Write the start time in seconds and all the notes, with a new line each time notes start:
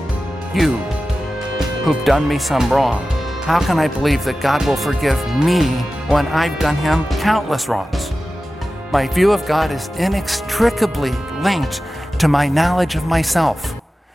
Already playing: F5
0.09 F2 G#3 C4 D#4 F4 G4 G#4 C5 G5 D#6, kick, ride, tambourine
0.41 ride, tambourine
0.51 G#3 D#4 F4 G4 A#4
0.59 D#2, kick, snare, clap, ride, tambourine
0.76 G#3 D#4 F4 G4 D#5
0.90 kick, snare, ride, tambourine
1.09 G#1 G#2 G#3 C4 D#4 F#4 C5 F#5 G#5, kick, ride, tambourine
1.41 clap, ride, tambourine
1.51 G#3 C4 D#4 F#4 C5
1.59 A#1, kick, snare, clap, ride, tambourine
1.76 G#3 C4 D#4 F#4 A#4
1.91 ride, tambourine
2.10 C#2 C#3 G#3 C#4 D#4 F4 G#4 C5 C#5 F5 C6, kick, ride, tambourine
2.42 A#4, ride, tambourine
2.51 G#3 C#4 D#4 F4 C5
2.60 A#1 G#4, kick, snare, clap, ride, tambourine
2.76 G#3 C#4 D#4 F4 C5
2.92 E4 G4 C5, kick, ride, tambourine
3.10 C2 C3 A#3 C4 E4 G4 C5 G5 A#5 E6, kick, ride, tambourine
3.26 snare
3.42 clap, ride, tambourine
3.52 A#3 C4 E4 G4 C5
3.60 G2, kick, snare, clap, ride, tambourine
3.77 A#3 C4 E4 G4 C5
3.92 E1, ride, tambourine
4.10 F1 G#3 C4 D#4 F4 C5 F5 G#5 D#6, kick, ride, tambourine
4.42 ride, tambourine
4.52 G#3 C4 D#4 F4 A#4
4.61 G#1, kick, snare, clap, ride, tambourine
4.77 G#3 C4 D#4 F4 C5
4.93 kick, ride, tambourine
5.09 C2 G#3 C4 D#4 F4 G#4 C5, kick, ride, tambourine
5.27 snare
5.41 C5, clap, ride, tambourine
5.52 G#3 C4 D#4 F4 C5
5.59 A#1 A#4, kick, snare, clap, ride, tambourine
5.77 G#3 C4 D#4 F4 C5
5.91 D2 G#4, ride, tambourine
6.09 D#2 D#3 G3 A#3 C#4 D#4 F4 G4 A#4 C#5 G5, kick, ride, tambourine
6.42 ride, tambourine
6.52 G3 C#4 D#4 F4 A#4
6.61 C#2, kick, snare, clap, ride, tambourine
6.78 G3 C#4 D#4 F4 A#4
6.92 kick, snare, ride, tambourine
7.11 D#2 G3 C#4 D#4 F4 G4, kick, snare, crash
7.93 D#2 G3 C#4 D#4 F4 C#5, kick, snare, crash
8.11 F2 D#3 F3 G3 G#3 C4 D#4 F4 G#4 F5 G5 D#6, kick, crash
8.43 D#2, closed hi-hat
8.52 G3 D#4 F4 G4
8.61 G#1, kick, cross-stick, closed hi-hat
8.93 G3 D#4 F4 G#4, kick, cross-stick, closed hi-hat
9.12 C2, kick, closed hi-hat
9.27 G3 D#4 F4 A#4, cross-stick
9.43 closed hi-hat
9.61 G2 G3 D#4 F4 G#4, kick, cross-stick, closed hi-hat
9.93 C2 G3, closed hi-hat
10.11 C#2 C#3 E3 G#3 A#3 C#4 E4 G#4 A#4 E5 G#5 C#6, kick, closed hi-hat
10.44 C2, closed hi-hat
10.54 G#3 C#4 E4 G4
10.62 A#1, kick, cross-stick, closed hi-hat
10.94 G#3 C4 C#4 E4 A#4, kick, closed hi-hat
11.12 F1 D#3 F3 A3 C4 D#4 A4 C5 D#5 F5 C6, kick, closed hi-hat
11.29 A3 D#4 F4 C5
11.44 closed hi-hat
11.62 G1 A3 D#4 F4 C5, kick, cross-stick, closed hi-hat
11.94 C2, closed hi-hat
12.13 C#2 A#2 C#3 G#3 A#3 C4 C#4 G#4 A#4 C5 G#5, kick, closed hi-hat
12.45 F2, closed hi-hat
12.55 A#3 C#4 G#4 C5
12.64 C#2, kick, cross-stick, closed hi-hat
12.96 A#3 C#4 G#4 C5, kick, closed hi-hat
13.14 C2, kick, closed hi-hat
13.30 A#3 C#4 G#4 C5
13.46 closed hi-hat
13.63 A#1 A#3 C#4 G#4 A#4, kick, cross-stick, closed hi-hat